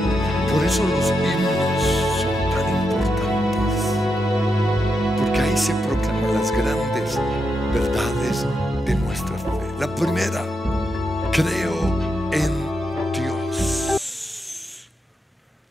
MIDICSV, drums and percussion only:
0, 0, Header, 1, 2, 480
1, 0, Start_track
1, 0, Tempo, 588235
1, 47, Time_signature, 5, 2, 24, 8
1, 11404, End_track
2, 0, Start_track
2, 0, Title_t, "Taiko and cinematic ensemble drums"
2, 42, Note_on_c, 9, 41, 82
2, 124, Note_off_c, 9, 41, 0
2, 525, Note_on_c, 9, 41, 67
2, 607, Note_off_c, 9, 41, 0
2, 1488, Note_on_c, 9, 41, 71
2, 1570, Note_off_c, 9, 41, 0
2, 1964, Note_on_c, 9, 41, 68
2, 2045, Note_off_c, 9, 41, 0
2, 2446, Note_on_c, 9, 41, 79
2, 2527, Note_off_c, 9, 41, 0
2, 2922, Note_on_c, 9, 41, 70
2, 3004, Note_off_c, 9, 41, 0
2, 3888, Note_on_c, 9, 41, 62
2, 3970, Note_off_c, 9, 41, 0
2, 4365, Note_on_c, 9, 41, 62
2, 4447, Note_off_c, 9, 41, 0
2, 4841, Note_on_c, 9, 41, 80
2, 4923, Note_off_c, 9, 41, 0
2, 5327, Note_on_c, 9, 41, 63
2, 5409, Note_off_c, 9, 41, 0
2, 6282, Note_on_c, 9, 41, 63
2, 6364, Note_off_c, 9, 41, 0
2, 6647, Note_on_c, 9, 47, 62
2, 6728, Note_off_c, 9, 47, 0
2, 6770, Note_on_c, 9, 48, 65
2, 6852, Note_off_c, 9, 48, 0
2, 6892, Note_on_c, 9, 47, 68
2, 6974, Note_off_c, 9, 47, 0
2, 7011, Note_on_c, 9, 45, 65
2, 7093, Note_off_c, 9, 45, 0
2, 7128, Note_on_c, 9, 43, 70
2, 7210, Note_off_c, 9, 43, 0
2, 7248, Note_on_c, 9, 41, 84
2, 7330, Note_off_c, 9, 41, 0
2, 7727, Note_on_c, 9, 41, 70
2, 7809, Note_off_c, 9, 41, 0
2, 8688, Note_on_c, 9, 41, 73
2, 8770, Note_off_c, 9, 41, 0
2, 9167, Note_on_c, 9, 41, 67
2, 9249, Note_off_c, 9, 41, 0
2, 9648, Note_on_c, 9, 41, 84
2, 9729, Note_off_c, 9, 41, 0
2, 10132, Note_on_c, 9, 41, 65
2, 10213, Note_off_c, 9, 41, 0
2, 11086, Note_on_c, 9, 41, 66
2, 11168, Note_off_c, 9, 41, 0
2, 11404, End_track
0, 0, End_of_file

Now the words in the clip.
Por eso los himnos son tan importantes. Porque ahí se proclaman las grandes verdades de nuestra fe. La primera, creo en Dios.